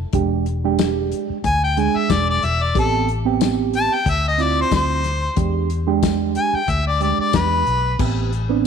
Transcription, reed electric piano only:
0.13 0.45 G#3 medium
0.13 0.45 D4 medium
0.13 0.45 G4 medium
0.64 1.36 G#3 medium
0.64 1.37 D4 medium
0.64 1.37 G4 loud
1.77 2.40 G#3 medium
1.77 2.40 D4 medium
1.77 2.41 G#4 medium
2.74 3.06 B3 medium
2.74 3.07 C4 medium
2.74 3.07 G4 medium
3.25 3.98 B3 medium
3.25 3.98 C4 medium
3.25 3.98 G4 loud
4.38 5.01 C4 medium
4.38 5.02 E4 medium
4.38 5.02 F4 medium
5.36 5.68 G#3 medium
5.36 5.68 D4 medium
5.36 5.69 G4 medium
5.87 6.60 G#3 medium
5.87 6.60 D4 medium
5.87 6.60 G4 medium
7.00 7.64 G#3 medium
7.00 7.64 D4 medium
7.00 7.64 G4 medium
7.99 8.30 B3 medium
7.99 8.31 C4 medium
7.99 8.31 G4 medium
8.49 8.67 B3 medium
8.49 8.67 C4 medium
8.49 8.67 D4 medium

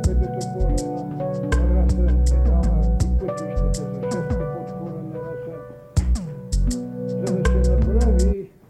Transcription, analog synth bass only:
0.04 0.21 B1 medium
0.60 0.76 F#1 loud
1.52 2.60 B1 loud
2.63 2.96 A1 medium
3.00 3.17 B1 loud
3.56 3.72 F#1 loud
5.97 6.13 B1 loud
6.52 6.68 F#1 loud
7.45 8.35 B1 loud

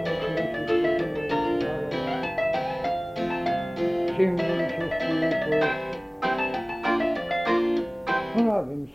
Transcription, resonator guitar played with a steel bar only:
0.06 0.21 D5 loud
0.22 0.37 A4 medium
0.37 0.52 E5 medium
0.54 0.68 D5 medium
0.69 0.84 A4 medium
0.84 0.99 E5 medium
1.00 1.15 D5 medium
1.15 1.30 A4 medium
1.31 1.90 A#4 loud
2.07 2.22 G5 medium
2.23 2.38 A5 loud
2.38 2.53 E5 loud
2.54 2.69 G5 loud
2.69 2.84 A5 loud
2.84 3.14 F5 loud
3.30 3.45 A5 medium
3.46 4.06 F5 loud
4.39 4.48 E5 medium
4.49 4.59 D5 medium
4.59 4.68 E5 medium
4.69 4.79 E5 medium
4.80 4.90 D5 medium
4.91 4.99 E5 medium
5.00 5.10 E5 loud
5.11 5.20 D5 medium
5.22 5.30 E5 medium
5.31 5.41 E5 loud
5.41 5.51 D5 medium
5.52 5.62 E5 loud
5.61 5.91 C5 medium
6.38 6.53 A5 loud
6.54 6.69 G5 medium
6.69 6.84 A5 loud
6.85 7.00 G5 medium
7.00 7.15 E5 medium
7.16 7.31 D5 loud
7.31 7.46 F5 loud

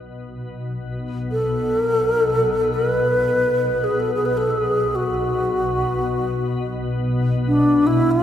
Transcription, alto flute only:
1.32 1.81 A4 medium
1.81 1.94 A#4 medium
1.94 2.08 A4 medium
2.08 2.21 A#4 medium
2.21 2.76 A4 medium
2.74 3.85 B4 medium
3.84 4.01 G#4 medium
4.00 4.12 A4 medium
4.14 4.27 G#4 medium
4.26 4.39 B4 medium
4.37 4.52 A4 medium
4.50 4.97 G#4 medium
4.95 6.74 F#4 medium
7.48 7.88 D4 medium
7.87 8.13 E4 medium
8.11 8.23 F#4 medium

